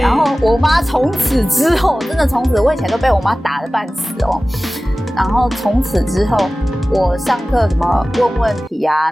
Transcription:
Already playing: D#3 G#4 C5
0.04 A#1 F3
0.16 C4
0.26 C#4, cross-stick, snare, closed hi-hat
0.38 C4, kick, closed hi-hat
0.47 G#1 A#3, cross-stick
0.60 F2
0.69 A1 D3 E3 G4 B4, closed hi-hat
0.82 kick, cross-stick, closed hi-hat
0.84 closed hi-hat
0.86 closed hi-hat
0.89 closed hi-hat
1.04 cross-stick, mid tom
1.13 snare, closed hi-hat
1.19 snare
1.25 D4, kick, cross-stick, snare, closed hi-hat
1.30 cross-stick, snare
1.35 A1 E3
1.39 cross-stick
1.47 B3
1.57 C4, cross-stick, closed hi-hat
1.69 B3, kick, closed hi-hat
1.79 A1 A3
2.01 E3, cross-stick, snare, closed hi-hat
2.13 kick, closed hi-hat
2.23 D2 E4 C5
2.35 cross-stick
2.45 D2, closed hi-hat
2.57 D4, kick, cross-stick, closed hi-hat
2.67 E3
2.79 A3, cross-stick, closed hi-hat, mid tom
2.88 C4, snare, closed hi-hat
3.01 A3, kick, closed hi-hat
3.10 D2 G3, cross-stick
3.23 closed hi-hat, mid tom
3.32 E3
3.66 C4
3.88 G3
3.98 F3, snare
4.01 snare
4.04 snare
4.07 A3, snare
4.20 G1 F3 A4 C5, kick, cross-stick, closed hi-hat
4.32 closed hi-hat
4.42 kick
4.54 cross-stick, mid tom
4.64 snare, closed hi-hat
4.76 D4, cross-stick
4.86 G1 F3
4.98 A#3, closed hi-hat, mid tom
5.07 C4, cross-stick, closed hi-hat
5.20 A#3, kick
5.25 closed hi-hat
5.29 G1 A3, cross-stick
5.42 kick
5.51 F3, snare, closed hi-hat
5.63 cross-stick, closed hi-hat
5.73 A#1 D#3 G#4, kick
5.85 cross-stick
5.95 A#1, kick, closed hi-hat
6.07 D#4, closed hi-hat
6.17 F3, kick, cross-stick
6.29 C4, mid tom
6.32 mid tom
6.36 cross-stick, snare, closed hi-hat, mid tom
6.39 C#4, mid tom
6.43 mid tom
6.46 mid tom
6.51 C4
6.61 A#1 A#3
6.67 closed hi-hat
6.73 cross-stick, mid tom
6.75 mid tom
6.80 F3, kick, closed hi-hat, mid tom
6.95 closed hi-hat
7.05 A#1, kick
7.26 cross-stick, snare, closed hi-hat
7.39 D#4, closed hi-hat
7.48 G#1 F3, cross-stick
7.61 F2 C4
7.70 A1 D3 C4 G4 B4, kick, closed hi-hat
7.83 B3, cross-stick, closed hi-hat
7.92 A3, kick
8.04 cross-stick, mid tom
8.07 cross-stick
8.11 E3, cross-stick, snare, closed hi-hat
8.36 A1, cross-stick
8.48 closed hi-hat, mid tom
8.51 closed hi-hat
8.53 closed hi-hat
8.55 cross-stick, closed hi-hat
8.58 closed hi-hat

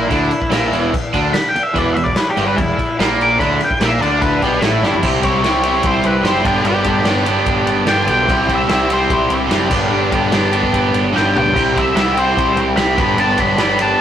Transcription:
0.08 D2 D3 D4 E4, kick, crash
0.31 muted overdriven electric guitar stroke, muted picked electric bass stroke, crash
0.42 kick
0.50 A#1 A#2 A#3, snare, crash
0.72 E1 E2 E3, crash
0.93 muted picked electric bass stroke, muted overdriven electric guitar stroke, kick, crash
1.13 D2 D3 D4, kick, crash
1.33 B5, muted overdriven electric guitar stroke, muted picked electric bass stroke, snare, crash
1.49 G5
1.55 muted picked electric bass stroke, muted overdriven electric guitar stroke, crash
1.63 E5
1.73 E1 E2 E3 E4 G#4 B4, kick, crash
1.78 D5
1.94 E1 E2 E4 G#4 B4 E5, crash
2.04 D5, kick
2.12 E4 G#4 C#5, snare, crash
2.17 B4
2.30 G4
2.37 G1 G2 G3, crash
2.47 B4
2.56 E1 E2 E4 G#4 D5, kick, crash
2.78 muted overdriven electric guitar stroke, muted picked electric bass stroke, kick, crash
2.99 A#1 A#2 A#3 E4 G#4 B5, snare, crash
3.21 D6, crash
3.38 D2 D3 D4 E4 G#4 C#5 B5, kick, crash
3.57 E4 G#4 B4, muted picked electric bass stroke, crash
3.61 G5, muted overdriven electric guitar stroke
3.71 kick
3.77 A#1 E4 G#4 D5, crash
3.81 A#2 A#3, snare
3.86 E5
4.00 D2 D3 D4 D5, crash
4.18 E4 G#4 B4, crash
4.22 kick
4.42 B1 B2 B3 G4, kick, crash
4.60 A1 A2 A3 E4 G#4 C#5, snare, crash
4.81 G1 G2 G3, snare
4.86 E4
4.94 floor tom
5.00 C2 C3 G3 C4 E4 G4 C5, kick, crash
5.05 E4 G4
5.21 C2 E4 G4 C5 C#5, kick, ride
5.26 C4
5.42 C2 G3 C4 E4 G4 C6, snare, ride
5.63 E4 G4, ride
5.67 C4
5.83 C2 E4 G4 C5, kick, ride
6.04 C2 B4, ride
6.22 F#1 C3 G3 C4 E4 G4, snare, ride
6.26 E4 G4 B4 C5
6.43 G1 D3 G3 B3 D4 G4 B4, kick, ride
6.47 G2
6.62 G1 G2 D3, ride
6.67 G3 B3 D4 G4
6.83 G1 B3 D4 G4 D5, kick, ride
6.88 G3
7.02 G1 G3 B3 D4 G4, snare, ride
7.06 D4 G4 C#5
7.17 snare
7.25 G3 B3 D4 G4, ride
7.44 G1 D4 G4 A4, kick, ride
7.65 G1, ride
7.85 G1 G2 D3 G3 B3 D4 G4 D5 G5, snare, ride
7.89 D4 G4
8.07 B1 G3 B3 D4 G4, ride
8.12 G5
8.20 E4 G4 C5
8.28 C2 C3 G3 C4 E4, kick, ride
8.32 G4
8.46 C2 E4 G4 C5, kick, ride
8.52 C4 E5
8.68 C2 G3 C4 E4 G4 C5 E5, snare, ride
8.90 C4 E4 G4 C5, ride
9.10 C2 E4 G4 B4, kick, ride
9.30 C2, ride
9.47 F#1 C3 G3 C4 E4
9.51 E4 G4 D5, snare, ride
9.69 G1 G2 D3 G3 B3 D4 G4, kick, crash
9.73 B4
9.90 G1 G2 D3 G3 B3 D4 G4
10.11 G1 G3 B3 D4 G4 B4, kick, ride
10.31 G1 G3 B3 D4 G4 A4, snare, ride
10.43 snare
10.52 G3 B3 D4 G4, ride
10.63 kick
10.71 G1 D4 G4 B4, kick, ride
10.93 G1, ride
11.12 G2 D3 G3 B3 D4 G4 B4, snare
11.16 G1 G5
11.33 C#2 B3 D4 G4, mid tom
11.38 G3 G5
11.46 floor tom
11.53 C2 C3 G3 C4 E4 G4 C5, kick, crash
11.69 E4 G4 C5
11.75 C2 C4 E4, kick, ride
11.79 E5
11.93 C2 G3 C4 E4 G4 D5 E5, snare, ride
12.14 C4 E4 G4, ride
12.19 C5
12.34 C2 E4 G4 C5, kick
12.38 ride
12.56 C2, ride
12.76 C2 C3 G3 C4 E4 G4 D5 B5, snare, ride
12.96 G1 D3 G3 B3 D4 G4 B4, kick, ride
13.00 G2 B5
13.16 G1 G2 D3 G3 B3 A5, ride
13.20 D4 G4
13.37 G1 D4 G4 A4 B5, kick, ride
13.41 G3 B3
13.56 G1 G3 D4 G4 B4 B5, snare, ride
13.60 B3 D4 G4
13.69 snare
13.79 B3 D4 G4 A5, ride
13.83 G3

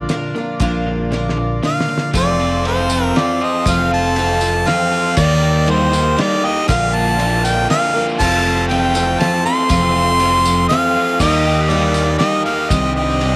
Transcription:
Already playing: F3 D4 F4 A#4 D5
0.09 A#2 D3 A#3 D4 F4 A#4, snare, closed hi-hat
0.35 A#2 D3 A#3 D4 F4 A#4
0.60 A#1 A#2 D3 F3 A#3 D4 F4 A#4, kick, closed hi-hat
0.87 A#2 D3
1.11 A#2 D3 A#3 D4 F4 A#4, snare
1.29 snare
1.37 A#2 D3
1.63 A#2 D3 A#3 D4 F4 A#4 F5, snare
1.81 snare
1.89 A#2 D3
1.98 snare
2.14 F1 F2 F3 C4 F4 A4 C5 D5, kick, ride, tambourine
2.40 F4
2.64 F3 C4 F4 A4 C5, ride
2.90 F3, tambourine
3.04 A#4
3.15 F3 C4 F4 A4 D5, snare, ride
3.41 F4 D#5
3.66 F1 F2 F3 C4 F4 A4, kick, ride, tambourine
3.70 F5
3.91 F4 A5
4.16 F3 C4 F4 A4, ride
4.41 F3, tambourine
4.65 F3 C4 F4 A4 F5, snare, ride
4.92 F4
5.17 D#2 D#3 G3 A#3 D#4 G4 A#4 D5, kick, crash, tambourine
5.43 G4
5.66 G3 A#3 D#4 A#4 C5, ride
5.92 D#3 A#3 D#4 A#4, tambourine
6.17 G3 A#3 D#4 A#4, snare, ride
6.21 D5
6.43 G4 D#5
6.68 A#1 A#2 D3 F3 A#3 D4 F4 A#4 F5, kick, ride, tambourine
6.94 F4 A5
7.07 tambourine
7.19 F3 A#3 D4 A#4, ride
7.44 D3 G5, tambourine
7.69 F3 A#3 D4 A#4 F5, snare, ride
7.84 tambourine
7.94 F3 A#3 D4 F4 A#4
8.09 tambourine
8.19 F1 F2 F3 A3 C4 F4 A4 A5, kick, tambourine, crash
8.45 F4
8.68 F3 C4 F4 G5, ride
8.73 A4
8.94 F3 C4 F4 A4, tambourine
9.18 F3 C4 F4 A4 A5, snare, ride
9.45 C4 F4 A4 C6
9.69 F1 F2 F3 C4 F4 A4, kick, ride, tambourine
9.96 F4
10.19 F3 C4 F4 A4, ride
10.45 F3, tambourine
10.69 F3 C4 F4 A4 F5, snare, ride
10.96 F4
11.19 D#2 D#3 G3 A#3 D#4 G4 A#4 D#5, kick, tambourine, crash
11.46 G4
11.69 G3 A#3 D#4 G4 D5, ride
11.94 D#3, tambourine
12.18 G3 A#3 D#4 G4 D#5, snare, ride
12.45 A#3 D#4 G4 F5
12.69 C2 C3 D#3 G3 C4 D4 G4 C5 D#5, kick, ride, tambourine
12.84 tambourine
12.95 G4 D#5
13.10 tambourine
13.20 G3 C4 D4 G4, ride, tambourine

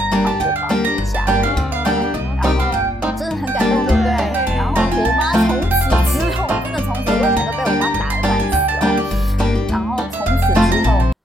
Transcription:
Already playing: G1 G2 A#5
0.12 G3 A#3 D4 G4
0.27 D4 G4 A5
0.40 D2 D3 G5
0.56 F5
0.69 G3 A#3 D4 G4
0.85 D4 G4 A#5
0.98 G1 G2
1.14 A5
1.27 G3 A#3 D4 G4 G5
1.43 D4 G4 F5
1.56 D2 D3
1.72 F5
1.85 G3 A#3 D4 G4 G5
2.02 D4 G4
2.14 C2 C3 D#5
2.43 D#3 G3 C4 D#4 G4
2.59 C4 G4 F5
2.72 G1 A#2 G5
3.02 A2 G3 C4 D#4
3.31 G1 G2
3.47 G5
3.59 G3 A#3 D4 G4 A5
3.76 D4 G4
3.89 D2 A2 F5
4.18 G2 G3 D4
4.34 G5
4.47 F1 F2 A5
4.75 F3 A3 C4 F4 A#5
4.92 C4 F4 G#5
5.05 C2 C3 A5
5.21 A#5
5.33 F3 A3 C4 F4 G5
5.49 C4 F4 F#5
5.62 F1 F2 F5
5.71 G5
5.81 F5
5.90 C2 F3 A3 C4 F4 D#5
6.07 D5
6.20 A#1 C3 C5
6.36 F4
6.49 A1 F2 A3 C4 F4 D#5
6.65 C#5
6.78 G1 G2 D5
6.95 D#5
7.06 G3 A#3 D4 G4 F5
7.23 G5
7.36 D2 D3 A#5
7.52 D5
7.65 G3 A#3 D4 G4 G5
7.81 D4 G4 A#5
7.94 G1 G2 A#5
8.10 C6
8.23 G3 A#3 D4 G4 A5
8.40 D4 G4 G#5
8.52 D2 D3 G5
8.68 A5
8.81 G3 A#3 D4 G4 G5
8.97 G4 D5
9.11 G1 G2
9.38 G3 A#3 D4 G4
9.55 D4 G4
9.68 D2 A2
9.98 G2 G3 D4
10.13 E5
10.26 F1 F2 F5
10.42 G5
10.55 F3 A3 C4 F4 A5
10.72 C4 F4 A#5
10.84 A#1 C3 A5
11.00 C5

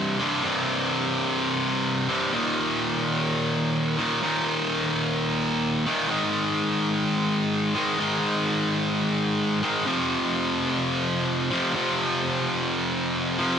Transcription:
Already playing: C2 G2 C3
0.19 C2 G2 C3
0.43 C2 G2 C3
2.08 C2 G2 C3
2.32 D#2 A#2 D#3
3.98 D#2 A#2 D#3
4.22 D#2 A#2 D#3
5.86 D#2 A#2 D#3
6.09 G#2 D#3 G#3
7.74 G#2 D#3 G#3
7.98 G#2 D#3 G#3
9.63 G#2 D#3 G#3
9.85 F2 C3 F3
11.51 F2 C3 F3
11.74 F2 C3 F3
13.39 F2 C3 F3

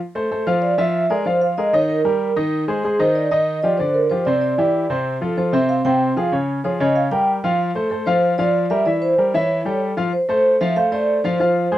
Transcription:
0.15 A3 A4 C5
0.31 A3 A4 C5
0.47 F3 F4 C5 F5
0.62 D5
0.78 F3 F4 E5
1.10 G#3 G#4 A#4 D5
1.25 F3 F4 C5 F5
1.41 F5
1.58 G#3 G#4 A#4 D#5
1.73 D#3 D#4 C#5 D#5
1.89 A#4
2.05 G3 G4 A#4
2.36 D#3 D#4 D#5
2.68 G#3 G#4 C5
2.83 G#3 G#4 C5
2.99 D#3 D#4 C5 D#5
3.15 D5
3.31 D#3 D#4 D#5
3.63 F3 F4 G4 D5
3.78 D3 D4 C5 D5
3.94 A#4
4.10 F3 F4 G4 C5
4.25 C3 C4 C5 D5
4.41 D5
4.58 E3 E4 G4
4.90 C3 C4 C5
5.21 F3 F4 A4
5.37 F3 F4 A4 C5
5.53 C3 C4 C5 E5
5.69 F5
5.85 C3 C4 C5 G5
6.16 F3 F4 G#4 F5
6.32 C#3 C#4 C#5
6.64 F3 F4 G#4 C#5
6.80 C#3 C#4 C#5 D#5
6.96 F5
7.11 G3 G4 A#4 G5
7.44 F3 F4 F5
7.75 A3 A4 C5
7.90 A3 A4 C5
8.06 F3 F4 C5 F5
8.38 F3 F4 D5 F5
8.70 G3 G4 A#4 E5
8.86 E3 E4 D5 E5
9.02 C5
9.18 G3 G4 A#4
9.34 E3 E4 C#5 E5
9.65 G3 G4 A4
9.97 F3 F4 F5
10.13 C5
10.29 A3 A4 C5
10.61 F3 F4 E5 F5
10.76 A3 A4 C5 F5
10.92 A3 A4 C5 D5
11.24 F3 F4 C5 F5
11.40 F3 F4 C5 F5
11.72 G#3 G#4 C5

